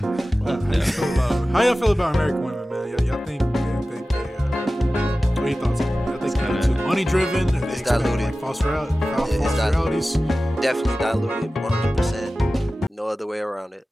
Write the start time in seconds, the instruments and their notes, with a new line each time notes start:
0.03 reed electric piano F#3 A#3 C4 F4, closed hi-hat
0.19 snare
0.32 fingered electric bass G#2, kick, closed hi-hat
0.45 reed electric piano F#3 A#3 C4 F4, closed hi-hat
0.60 fingered electric bass G1, closed hi-hat
0.74 fingered electric bass G#1, kick, closed hi-hat
0.88 closed hi-hat
1.01 reed electric piano F#3 A#3 C4 F4, clean electric guitar F#3 C4 F4 A#4, closed hi-hat
1.16 fingered electric bass B1, kick, closed hi-hat
1.29 fingered electric bass C2, reed electric piano F#3 A#3 C4 F4, muted clean electric guitar stroke, snare
1.58 clean electric guitar F#3 C4 F4 A#4, closed hi-hat
1.72 muted clean electric guitar stroke, closed hi-hat
1.86 fingered electric bass G#1, muted clean electric guitar stroke, kick, closed hi-hat
2.00 muted clean electric guitar stroke, closed hi-hat
2.14 fingered electric bass G#2, clean electric guitar F#3 C4 F4 A#4, reed electric piano C5, kick, closed hi-hat
2.28 reed electric piano F#3 A#3 C4 F4, muted clean electric guitar stroke, closed hi-hat
2.42 reed electric piano A#4 C5 D#5
2.70 reed electric piano G#4 A#4 C5
2.85 reed electric piano F4 G#4
2.98 fingered electric bass A#1, string section C#3 F4 G#4 C5, muted clean electric guitar stroke, kick, closed hi-hat
3.12 clean electric guitar G#3 C#4 F4 C5
3.26 muted clean electric guitar stroke, muted fingered electric bass stroke, closed hi-hat
3.40 fingered electric bass A#2, reed electric piano G#3 C4 C#4 F4, muted clean electric guitar stroke, kick, closed hi-hat
3.54 fingered electric bass A#1, clean electric guitar G#3 C#4 F4 C5, snare
3.68 closed hi-hat
3.82 closed hi-hat
3.96 muted clean electric guitar stroke, closed hi-hat
4.10 horn section G#3 F4 C5, muted clean electric guitar stroke, kick, closed hi-hat
4.24 muted clean electric guitar stroke, muted fingered electric bass stroke, closed hi-hat
4.39 fingered electric bass C#2, closed hi-hat
4.52 horn section G#3 F4 C5, clean electric guitar G#3 C#4 F4 C5, closed hi-hat
4.66 reed electric piano G#3 C4 C#4 F4, muted clean electric guitar stroke, snare
4.80 fingered electric bass B1, muted clean electric guitar stroke, kick, closed hi-hat
4.94 fingered electric bass G#1, horn section G#3 F4 C#5, clean electric guitar G#3 C#4 F4 C5, closed hi-hat
5.09 fingered electric bass A1, muted clean electric guitar stroke, closed hi-hat
5.23 fingered electric bass A#1, muted clean electric guitar stroke, kick, closed hi-hat
5.36 reed electric piano G#3 C4 C#4 F4, clean electric guitar G#3 C#4 F4 C5, closed hi-hat
5.51 muted clean electric guitar stroke, muted fingered electric bass stroke, snare, closed hi-hat
5.65 fingered electric bass A#2, muted clean electric guitar stroke, kick, closed hi-hat
5.79 fingered electric bass A#1, clean electric guitar G#3 C#4 F4 C5, snare
5.93 closed hi-hat
6.06 reed electric piano G#3 C4 C#4 F4, muted clean electric guitar stroke, closed hi-hat
6.20 reed electric piano G#3 C4 C#4 F4, muted clean electric guitar stroke, closed hi-hat
6.35 horn section G#3 F4 C#5, muted clean electric guitar stroke, kick, closed hi-hat
6.48 reed electric piano G#3 C4 C#4 F4, clean electric guitar G#3 C#4 F4 C5, muted fingered electric bass stroke
6.63 fingered electric bass B1, muted clean electric guitar stroke, kick, closed hi-hat
6.76 horn section G#3 F4 C5, muted clean electric guitar stroke, closed hi-hat
6.92 muted clean electric guitar stroke, snare
7.06 fingered electric bass C#2, clean electric guitar G#3 C#4 F4 C5, closed hi-hat
7.18 horn section G#3 F4 C#5, closed hi-hat
7.34 fingered electric bass G#1, reed electric piano G#3 C4 C#4 F4, muted clean electric guitar stroke, closed hi-hat
7.47 fingered electric bass B1, string section A3 D#4, muted clean electric guitar stroke, kick, closed hi-hat
7.62 clean electric guitar A3 D#4 G#4 C#5
7.76 muted clean electric guitar stroke, muted fingered electric bass stroke, snare, closed hi-hat
7.90 fingered electric bass B2, reed electric piano A3 C#4 D#4 G#4, muted clean electric guitar stroke, kick, closed hi-hat
8.04 fingered electric bass B1, clean electric guitar A3 D#4 G#4 C#5, snare
8.18 closed hi-hat
8.32 muted clean electric guitar stroke, closed hi-hat
8.46 muted clean electric guitar stroke, closed hi-hat
8.60 horn section A3 G#4 C#5, muted clean electric guitar stroke, kick, closed hi-hat
8.75 muted clean electric guitar stroke, muted fingered electric bass stroke
8.90 fingered electric bass D#2, closed hi-hat
9.01 horn section A3 G#4 C#5, clean electric guitar A3 D#4 G#4 C#5, closed hi-hat
9.16 reed electric piano A3 C#4 D#4 B4, muted clean electric guitar stroke, snare
9.30 fingered electric bass C#2, muted clean electric guitar stroke, kick, closed hi-hat
9.44 fingered electric bass C#2, horn section A3 G#4 C#5, clean electric guitar A3 D#4 G#4 C#5, closed hi-hat
9.58 fingered electric bass D2, muted clean electric guitar stroke, closed hi-hat
9.73 fingered electric bass D#2, string section A#3 C#4 F4, muted clean electric guitar stroke, kick, closed hi-hat
9.86 reed electric piano A#3 C#4 F4 G#4, clean electric guitar A#3 F4 G#4 C#5, closed hi-hat
10.01 muted clean electric guitar stroke, muted fingered electric bass stroke, snare, closed hi-hat
10.15 fingered electric bass D#3, muted clean electric guitar stroke, kick, closed hi-hat
10.29 fingered electric bass D#2, clean electric guitar A#3 F4 G#4 C#5, snare
10.57 reed electric piano A#3 C#4 F4 G#4, muted clean electric guitar stroke, closed hi-hat
10.71 reed electric piano A#3 C#4 F4 G#4, muted clean electric guitar stroke, closed hi-hat
10.85 horn section A#3 G#4 C#5, muted clean electric guitar stroke, kick, snare
10.99 reed electric piano A#3 C#4 F4 G#4, clean electric guitar A#3 F4 G#4 C#5, muted fingered electric bass stroke
11.13 fingered electric bass G#2, high tom
11.27 horn section A#3 G#4 C#5, muted clean electric guitar stroke
11.42 muted clean electric guitar stroke, mid tom
11.56 clean electric guitar A#3 F4 G#4 C#5, mid tom
11.69 fingered electric bass A#2, horn section A#3 G#4 C#5, floor tom
11.83 fingered electric bass G1, reed electric piano A#3 C#4 F4 G#4, muted clean electric guitar stroke, floor tom
11.98 fingered electric bass G#1, clean electric guitar F#3 C4 F4 A#4, reed electric piano F#3 A#3 C4 F4 C5, kick, crash
12.12 muted clean electric guitar stroke, closed hi-hat
12.26 muted clean electric guitar stroke, snare, closed hi-hat
12.36 fingered electric bass F#1, reed electric piano G#4, kick
12.40 clean electric guitar F#3 C4 F4 A#4, closed hi-hat
12.54 fingered electric bass G#1, snare
12.69 reed electric piano D#4, muted clean electric guitar stroke
12.82 fingered electric bass G#2, clean electric guitar F#3 C4 F4 A#4, closed hi-hat